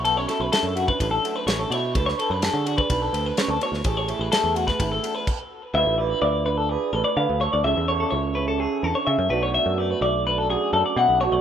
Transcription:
<<
  \new Staff \with { instrumentName = "Clean electric guitar" } { \time 4/4 \key d \lydian \tempo 4 = 126 a'16 cis''16 a'16 b'16 a'8 fis'16 b'8 a'8 b'16 cis''16 a'16 cis''8 | a'16 cis''16 a'16 b'16 a'8 fis'16 b'8 a'8 b'16 cis''16 a'16 cis''8 | a'16 cis''16 a'16 b'16 a'8 fis'16 b'8 a'8 b'16 r4 | e''8 d''16 b'16 d''8 b'16 a'16 gis'8 a'16 d''16 f''8 cis''16 d''16 |
e''8 cis''16 a'16 cis''8 b'16 a'16 gis'8 a'16 cis''16 e''8 b'16 cis''16 | e''8 d''16 b'16 d''8 b'16 a'16 gis'8 a'16 d''16 fis''8 cis''16 d''16 | }
  \new Staff \with { instrumentName = "Clean electric guitar" } { \time 4/4 \key d \lydian << { <b e'>16 cis'16 e'4 cis'4 a8 cis'8 e'8 | b'8 b'8 gis'4 b'2 | gis'8 e'8 gis'4 e'4 r4 | <f' b'>8 b'8 f'4 b'8 b'8 b'8 a'8 |
<e' a'>8 a'8 e'4 a'4. <a d' fis'>8 | d'8 a4 d'8 fis'8 d'8 e'8 <a d' fis'>8 | } \\ { b,4 d4 fis,4. b,8 | d4. d'4 a,8 cis8 b,8 | a,4. a4 e,8 r4 | d4. d'4 a,4. |
cis4. cis'4 d8 cis8 b,8~ | b,4 r4 fis,4. b,8 | } >> }
  \new Staff \with { instrumentName = "Picked electric bass" } { \clef bass \time 4/4 \key d \lydian b,,8. b,,16 r16 fis,8. a,,8 r8 a,,8 b,8 | d,8 r16 fis,8 d8. b,,8 d,8 r16 d,16 r16 d,16 | a,,8. a,,16 r16 e,8. gis,,8 r4. | d,16 a,,8. d,4. a,,16 r16 d16 d,8 d,16 |
cis,16 e,8. cis,4. e,16 r16 cis16 fis,16 b,,8~ | b,,16 fis,8. b,,4. fis,16 r16 b,16 b,,8 b,,16 | }
  \new DrumStaff \with { instrumentName = "Drums" } \drummode { \time 4/4 cymr8 <cymr sn>8 <cymr sn>8 cymr16 bd16 <bd cymr>8 cymr8 <cymr sn>8 cymr8 | <bd cymr>16 sn16 cymr8 <cymr sn>8 cymr16 bd16 <bd cymr>8 cymr8 <cymr sn>8 cymr16 sn16 | <bd cymr>8 cymr8 <cymr sn>8 cymr16 <bd sn>16 <bd cymr>8 cymr8 <cymc bd>4 | r4 r4 r4 r4 |
r4 r4 r4 r4 | r4 r4 r4 r4 | }
>>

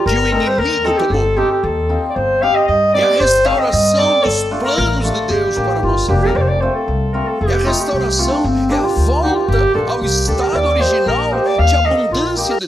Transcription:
<<
  \new Staff \with { instrumentName = "Clarinet" } { \time 2/4 \key f \mixolydian \tempo 4 = 114 bes'8 bes'16 c''16 bes'8 a'16 g'16 | a'8 g'16 g'16 a'8. r32 d''32 | c''8 f''16 ees''16 ees''8 d''8 | c''8 f''16 ees''16 ees''8 d''8 |
a'8 r16 bes'16 bes'16. bes'32 a'8 | g'4 f'8 g'16 bes'16 | d''32 c''32 d''16 c''16 a'8. bes'16 a'16 | g'8 f'16 g'16 g'8 f'16 d'16 |
c'8 d'16 f'8. ees'16 f'16 | g'8 a'16 g'16 g'8 a'16 bes'16 | d''8 c''8 bes'8 c''16 d''16 | f''8 ees''8 f'8 r16 bes'16 | }
  \new Staff \with { instrumentName = "Hammered dulcimer" } { \time 2/4 \key f \mixolydian r8 <c' ees' a'>16 r8. <c' ees' a'>16 r16 | r8 <c' ees' a'>16 r8. <c' ees' f'>16 r16 | r8 <c' ees' g'>16 r8. <c' ees' g'>16 r16 | r8 <c' ees' a'>16 r8. <c' ees' a'>16 r16 |
r8 <a d' f'>16 r8. <a d' f'>16 r16 | r8 <bes d' g'>16 r8. <bes d' g'>16 r16 | r8 <a c' f'>16 r8. <a c' f'>16 r16 | r8 <a c' ees'>16 r8. <a c' f'>16 r16 |
r8 <bes d' g'>16 r8. <bes d' g'>16 r16 | r8 <bes d' f'>16 r8. <bes d' g'>16 r16 | r8 <bes ees' g'>16 r8. <bes ees' g'>16 r16 | r8 <bes ees' a'>16 r8. <bes ees' g'>16 r16 | }
  \new Staff \with { instrumentName = "Upright bass" } { \clef bass \time 2/4 \key f \mixolydian g,,4 ees,4 | g,,4 ees,4 | g,,4 g,4 | g,,4 g,4 |
g,,4 a,,4 | g,,8 a,,8 g,,8 f,,8 | f,,4 c,4 | f,,4 c,4 |
g,,4 d,4 | g,,8 bes,,8 c,8 d,8 | ees,4 bes,,4 | ees,4 bes,,4 | }
>>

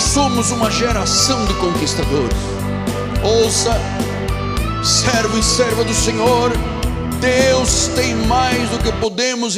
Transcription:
<<
  \new Staff \with { instrumentName = "Lead electric guitar" } { \time 4/4 \key g \major \tempo 4 = 106 d''4 e''4 d''8 cis''8 b'8. r16 | r2. r8 d''8 | e''4 cis''4 b'4. r8 | r1 | }
  \new Staff \with { instrumentName = "String machine" } { \time 4/4 \key g \major << { b''1 | a''1 | b''1~ | b''1 | } \\ { <g' b' d''>1~ | <g' b' d''>1 | <a' b' e''>1 | <g' d'' e''>1 | } >> }
  \new Staff \with { instrumentName = "Overdriven electric guitar" } { \time 4/4 \key g \major g,4 b8 d'8 g'8 d'8 g8 b8 | g,4 b8 d'8 g'8 d'8 g8 b8 | a,4 a8 b8 e'8 b8 e8 a8 | e,4 g8 d'8 e'8 d'8 e8 g8 | }
  \new Staff \with { instrumentName = "Overdriven electric guitar" } { \time 4/4 \key g \major g,8 b8 d'8 g8 b8 g8 b8 g'8 | g,8 b8 d'8 g8 b8 g8 b8 g'8 | a,8 a8 b8 e8 a8 e8 a8 e'8 | e,8 g8 d'8 e8 g8 e8 g8 e'8 | }
  \new Staff \with { instrumentName = "Picked electric bass" } { \clef bass \time 4/4 \key g \major g,,8 g,,8 b,,8 g,,8 g,,4 g,,8 g,,8 | g,,8 g,,8 g,,8 g,,8 g,,8 g,,8 g,,8 g,,8 | a,,8 a,,8 b,,8 a,,8 a,,4 a,,8 d,8 | e,,8 e,,8 e,,8 e,,8 e,,8 e,,8 e,,8 e,,8 | }
  \new DrumStaff \with { instrumentName = "Drums" } \drummode { \time 4/4 <hh bd>8 hh16 sn16 <hh sn>8 <hh bd>8 hh8 <hh bd>8 <hh sn>8 <hh bd>8 | <hh bd>8 hh8 <hh sn>8 <hh bd>8 hh8 <hh bd>8 <hh sn>8 <hh bd>8 | <hh bd>8 hh8 <hh sn>8 <hh bd>8 hh8 <hh bd>8 <hh sn>8 <hh bd>8 | <hh bd>8 hh16 sn16 <hh sn>8 <hh bd>8 hh8 <hh bd>8 <hh sn>8 <hh bd>8 | }
>>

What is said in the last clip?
somos uma geração de conquistadores. Ouça, servo e serva do Senhor, Deus tem mais do que podemos